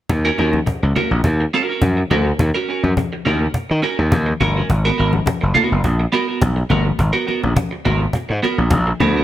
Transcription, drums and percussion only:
0.09 cajon bass loud
0.09 muted conga soft
0.38 muted conga soft
0.53 high conga medium
0.66 cajon bass loud
0.66 muted conga soft
0.66 high conga medium
0.96 low conga medium
1.24 cajon bass loud
1.82 cajon bass loud
1.82 muted conga soft
1.82 high conga medium
2.11 muted conga soft
2.11 high conga medium
2.11 low conga medium
2.39 cajon bass loud
2.39 muted conga soft
2.84 high conga medium
2.97 cajon bass medium
2.97 muted conga soft
2.97 high conga medium
3.26 low conga medium
3.54 cajon bass loud
4.12 cajon bass loud
4.12 high conga medium
4.41 high conga medium
4.41 low conga medium
4.70 cajon bass loud
5.13 high conga medium
5.26 cajon bass loud
5.26 cajon slap medium
5.26 muted conga soft
5.26 high conga medium
5.55 muted conga soft
5.55 low conga medium
5.84 cajon bass loud
5.84 muted conga soft
6.42 cajon bass loud
6.42 cajon slap loud
6.42 high conga medium
6.70 high conga medium
6.70 low conga medium
6.99 cajon bass loud
7.29 muted conga soft
7.44 high conga medium
7.57 cajon bass loud
7.57 cajon slap loud
7.57 muted conga soft
7.57 high conga medium
7.86 high conga medium
7.86 low conga medium
8.13 cajon bass loud
8.13 muted conga soft
8.45 muted conga soft
8.71 cajon bass loud
8.71 cajon slap loud
8.71 high conga medium
9.00 muted conga soft
9.00 high conga medium
9.00 low conga medium

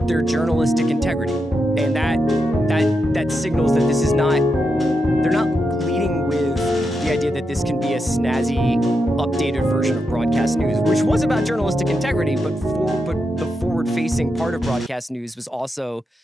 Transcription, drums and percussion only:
0.00 concert bass drum medium
0.26 snare soft
0.52 concert bass drum medium
0.77 snare soft
1.02 concert bass drum medium
1.27 snare soft
1.52 concert bass drum medium
1.77 snare soft
2.02 concert bass drum medium
2.28 snare soft
2.53 concert bass drum medium
2.79 snare soft
3.03 concert bass drum medium
3.29 snare soft
3.54 concert bass drum medium
3.79 snare soft
4.04 concert bass drum medium
4.29 snare soft
4.53 concert bass drum medium
4.79 snare soft
5.04 concert bass drum medium
5.30 snare soft
5.55 concert bass drum medium
5.80 snare soft
6.05 concert bass drum medium
6.30 snare soft
6.56 concert bass drum medium
6.56 snare medium
7.06 concert bass drum medium
7.06 snare soft
7.56 concert bass drum medium
7.81 snare soft
8.07 concert bass drum medium
8.32 snare soft
8.57 concert bass drum medium
8.81 snare soft
9.07 concert bass drum medium
9.32 snare soft
9.58 concert bass drum medium
9.83 snare soft
10.08 concert bass drum medium
10.34 snare soft
10.59 concert bass drum medium
10.85 snare soft
11.10 concert bass drum medium
11.35 snare soft
11.61 concert bass drum medium
11.86 snare soft
12.11 concert bass drum medium
12.35 snare soft
12.61 concert bass drum medium
12.87 snare soft
13.12 concert bass drum medium
13.37 snare soft
13.61 concert bass drum medium
13.87 snare soft
14.12 concert bass drum medium
14.36 snare soft
14.62 concert bass drum medium
14.62 snare medium

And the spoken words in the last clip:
their journalistic integrity, and that that that signals that this is not. They're not leading with the idea that this can be a snazzy, updated version of broadcast news, which was about journalistic integrity, but for but the forward-facing part of broadcast news was also